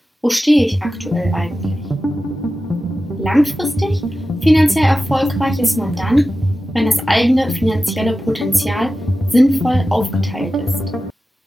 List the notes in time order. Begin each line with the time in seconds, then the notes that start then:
0.58 G2
0.72 G2
0.85 A#3
1.11 F3
1.25 G2
1.38 G2
1.51 G3
1.64 G2
1.91 D3
2.04 D4
2.17 G2
2.30 G2
2.44 A#3
2.70 F3
2.84 G2
2.97 G2
3.10 G3
3.24 G2
3.50 D3
3.64 D4
3.77 G2
3.90 G2
4.03 A#3
4.30 F3
4.43 G2
4.56 G2
4.70 G3
4.83 G2
5.09 D3
5.23 D4
5.36 G2
5.49 G2
5.62 A#3
5.89 F3
6.02 G2
6.16 G2
6.29 G3
6.42 G2
6.68 D3
6.82 D4
6.95 G2
7.08 G2
7.22 A#3
7.48 F3
7.62 G2
7.75 G2
7.88 G3
8.01 G2
8.28 D3
8.41 D4
8.54 G2
8.68 G2
8.81 A#3
9.08 G2
9.21 G2
9.34 A#3
9.61 F3
9.74 G2
9.87 G2
10.00 G3
10.14 G2
10.40 D3
10.54 D4
10.67 G2
10.80 G2
10.94 A#3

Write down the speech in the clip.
wo stehe ich aktuell eigentlich. Langfristig finanziell erfolgreich ist man dann, wenn das eigene finanzielle Potenzial sinnvoll aufgeteilt ist.